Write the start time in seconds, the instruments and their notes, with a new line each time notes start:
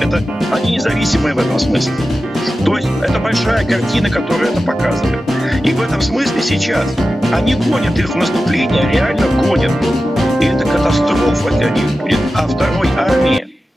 Already playing: tine electric piano F3 G#3 C4 D4
0.03 fingered electric bass A#1, kick, closed hi-hat, high conga
0.15 handpan G#3, kick, closed hi-hat, shekere
0.27 tine electric piano F3 G#3 C4 F4, clean electric guitar G#3 D4 F4, handpan D4
0.40 clean electric guitar F3 G#3 D4 F4, snare, closed hi-hat, high conga, shekere
0.51 tine electric piano F3 G#3 C4 F4, handpan F4, snare, closed hi-hat
0.63 fingered electric bass F2, closed hi-hat, high conga, shekere
0.76 tine electric piano F3 G#3 C4 D4, handpan C4
0.88 fingered electric bass A#1, clean electric guitar F3 G#3 D4 F4, closed hi-hat, low conga, shekere
1.01 clean electric guitar G#3 D4 F4, handpan D4, closed hi-hat, high conga
1.12 fingered electric bass C2, clean electric guitar D#3 A#3 C4 G4, handpan C4, kick, snare, closed hi-hat, shekere
1.25 high conga
1.37 fingered electric bass C3, clean electric guitar D#3 A#3 C4 G4, handpan D#4, snare, closed hi-hat, high conga, shekere
1.50 tine electric piano D#3 G3 A#3 D4, snare, closed hi-hat
1.61 handpan C4, kick, closed hi-hat, shekere
1.74 fingered electric bass C3, snare, high conga
1.86 clean electric guitar D#3 C4 G4, handpan F4, closed hi-hat, low conga, shekere
1.98 fingered electric bass C2, tine electric piano D#3 G3 A#3 D4, snare, closed hi-hat, high conga
2.10 handpan D#4, kick, snare, closed hi-hat, shekere
2.23 clean electric guitar A#3 C4 G4, handpan F4
2.35 clean electric guitar D#3 A#3 C4 G4, snare, closed hi-hat, high conga, shekere
2.47 snare
2.58 fingered electric bass G2, tine electric piano D#3 G3 A#3 C4, closed hi-hat, high conga, shekere
2.72 handpan C4
2.83 fingered electric bass C2, clean electric guitar D#3 A#3 C4 G4, open hi-hat, low conga, shekere
2.96 handpan D#4
3.08 fingered electric bass A#1, tine electric piano F3 G#3 C4 D4, clean electric guitar F3 G#3 D4 F4, handpan C4, kick, closed hi-hat, shekere
3.21 low conga
3.32 fingered electric bass A#2, clean electric guitar F3 G#3 D4 F4, handpan A#3, snare, closed hi-hat, high conga, shekere
3.45 tine electric piano F3 G#3 C4 D4, kick, closed hi-hat
3.57 kick, closed hi-hat, shekere
3.69 fingered electric bass A#2, snare
3.81 tine electric piano F3 G#3 C4 D4, clean electric guitar F3 G#3 D4 F4, handpan C4, open hi-hat, low conga, shekere
3.94 fingered electric bass A#1, kick, snare, closed hi-hat, high conga
4.05 handpan A#3, kick, closed hi-hat, shekere
4.17 tine electric piano F3 G#3 C4 F4, clean electric guitar G#3 D4 F4, handpan D4
4.30 clean electric guitar F3 G#3 D4 F4, snare, closed hi-hat, high conga, shekere
4.42 tine electric piano F3 G#3 C4 D4, handpan F4, snare, closed hi-hat
4.54 fingered electric bass F2, closed hi-hat, high conga, shekere
4.67 tine electric piano F3 G#3 C4 F4, handpan C4
4.79 fingered electric bass A#1, clean electric guitar F3 G#3 D4 F4, closed hi-hat, low conga, shekere
4.91 clean electric guitar G#3 D4 F4, handpan D4, closed hi-hat
5.03 fingered electric bass C2, clean electric guitar D#3 A#3 C4 G4, handpan C4, kick, closed hi-hat, shekere
5.27 fingered electric bass C3, clean electric guitar D#3 A#3 C4 G4, handpan D#4, snare, closed hi-hat, high conga, shekere
5.39 tine electric piano D#3 G3 A#3 D4, closed hi-hat
5.52 handpan C4, kick, closed hi-hat, shekere
5.64 fingered electric bass C3, snare
5.76 clean electric guitar D#3 A#3 C4 G4, handpan F4, snare, closed hi-hat, low conga, shekere
5.88 fingered electric bass C2, tine electric piano D#3 G3 A#3 D4, closed hi-hat, high conga
6.00 handpan D#4, kick, closed hi-hat, shekere
6.14 handpan F4
6.25 clean electric guitar D#3 A#3 C4 G4, snare, closed hi-hat, high conga, shekere
6.38 handpan D#4, snare
6.49 fingered electric bass G2, tine electric piano D#3 G3 A#3 D4, closed hi-hat, high conga, shekere
6.73 fingered electric bass C2, clean electric guitar D#3 A#3 C4 G4, open hi-hat, low conga, shekere
6.86 handpan D#4
6.97 fingered electric bass A#1, tine electric piano F3 G#3 C4 D4, clean electric guitar F3 G#3 F4, handpan C4, muted clean electric guitar stroke, kick, closed hi-hat, shekere
7.22 fingered electric bass A#2, clean electric guitar F3 G#3 D4 F4, handpan A#3, snare, closed hi-hat, high conga, shekere
7.35 tine electric piano F3 G#3 C4 D4, kick, closed hi-hat
7.47 handpan D4, kick, closed hi-hat, shekere
7.59 fingered electric bass A#2, snare
7.71 clean electric guitar F3 G#3 D4 F4, tine electric piano F3 G#3 C4 D4, handpan C4, open hi-hat, low conga, shekere
7.84 fingered electric bass A#1, kick, snare, closed hi-hat, high conga
7.96 handpan A#3, kick, closed hi-hat, shekere
8.08 tine electric piano F3 G#3 C4 D4, clean electric guitar G#3 D4 F4, handpan D4
8.20 clean electric guitar F3 G#3 D4 F4, tine electric piano G5, snare, closed hi-hat, high conga, shekere
8.33 tine electric piano F3 G#3 C4 F4, handpan F4, snare, closed hi-hat
8.46 fingered electric bass F2, tine electric piano F5, snare, high conga, shekere
8.58 tine electric piano F3 G#3 C4 F4, handpan C4, high tom
8.70 fingered electric bass A#1, clean electric guitar F3 G#3 D4 F4, tine electric piano D5, mid tom, low conga, shekere
8.82 clean electric guitar G#3 D4 F4, handpan D4, floor tom, high conga
8.93 fingered electric bass C2, clean electric guitar D#3 A#3 C4 G4, handpan C4, kick, snare, closed hi-hat, shekere
9.07 tine electric piano D#3 G3 A#3 D4
9.18 trombone section C3, clean electric guitar D#3 A#3 C4 G4, handpan A#3, trombone C4, muted fingered electric bass stroke, kick, snare, closed hi-hat, high conga
9.22 trumpet C5
9.31 fingered electric bass C2, clean electric guitar A#3 C4 G4, kick, closed hi-hat, shekere
9.43 handpan C4, closed hi-hat, shekere
9.56 trombone section A#2, fingered electric bass C3, tine electric piano D#3 G3 A#3 D4, trombone A#3, handpan C4, trumpet A#4, kick, shekere
9.68 clean electric guitar D#3 A#3 C4 G4, handpan A#3, closed hi-hat, high conga, low conga, shekere
9.80 fingered electric bass D#2, trombone section A#2, trombone A#3, trumpet A#4, snare, shekere
9.93 handpan C4, closed hi-hat, shekere
10.05 tine electric piano D#3 G3 A#3 D4, handpan D#4
10.15 fingered electric bass A#1, clean electric guitar D#3 A#3 C4 G4, snare, closed hi-hat, high conga, shekere
10.20 trombone section C3, trombone C4, trumpet C5
10.29 handpan D4, closed hi-hat, low conga, shekere
10.41 fingered electric bass C2, closed hi-hat, shekere
10.53 tine electric piano D#3 G3 A#3 D4, handpan C4
10.65 fingered electric bass C2, trombone section D3, clean electric guitar D#3 A#3 C4 G4, handpan A#3, trombone D4, snare, closed hi-hat, low conga, shekere
10.70 trumpet D5
10.77 kick, closed hi-hat, high conga, shekere
10.90 fingered electric bass A#1, clean electric guitar F3 G#3 D4, handpan D4, muted clean electric guitar stroke, kick, closed hi-hat, shekere
11.01 tine electric piano F3 G#3 C4 D4
11.14 clean electric guitar F3 G#3 D4 F4, handpan C4, muted fingered electric bass stroke, kick, snare, closed hi-hat, high conga
11.27 fingered electric bass A#1, clean electric guitar G#3 D4 F4, handpan D4, kick, shekere
11.39 snare, closed hi-hat, shekere
11.50 fingered electric bass A#2, tine electric piano F3 G#3 C4 D4, kick, shekere
11.62 clean electric guitar F3 G#3 D4 F4, handpan C4, closed hi-hat, high conga, low conga, shekere
11.75 fingered electric bass D2, clean electric guitar G#3 D4 F4, handpan A#3, snare, shekere
11.87 closed hi-hat, shekere
11.99 tine electric piano F3 G#3 C4 D4
12.11 fingered electric bass G#1, clean electric guitar F3 G#3 D4 F4, handpan A#3, snare, closed hi-hat, high conga, shekere
12.23 handpan C4, snare, shekere
12.35 fingered electric bass A#1, closed hi-hat, shekere
12.47 tine electric piano F3 G#3 C4 F4, handpan C4
12.60 fingered electric bass A#1, clean electric guitar F3 D4 F4, muted clean electric guitar stroke, kick, snare, closed hi-hat, low conga, shekere
12.72 high conga, shekere
12.84 fingered electric bass C2, clean electric guitar A#3 C4 G4, handpan C4, muted clean electric guitar stroke, kick, snare, closed hi-hat, shekere
12.95 tine electric piano D#3 G3 A#3 D4
13.08 trombone section C3, clean electric guitar D#3 A#3 C4 G4, handpan A#3, trombone C4, trumpet C5, muted fingered electric bass stroke, kick, snare, closed hi-hat, high conga
13.21 fingered electric bass C2, clean electric guitar A#3 C4 G4, kick, snare, closed hi-hat, shekere
13.32 handpan C4, closed hi-hat, shekere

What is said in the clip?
Это, они независимые в этом смысле. То есть это большая картина, которая это показывает. И в этом смысле сейчас они гонят их в наступление, реально гонят. И это катастрофа для них будет. А второй армии,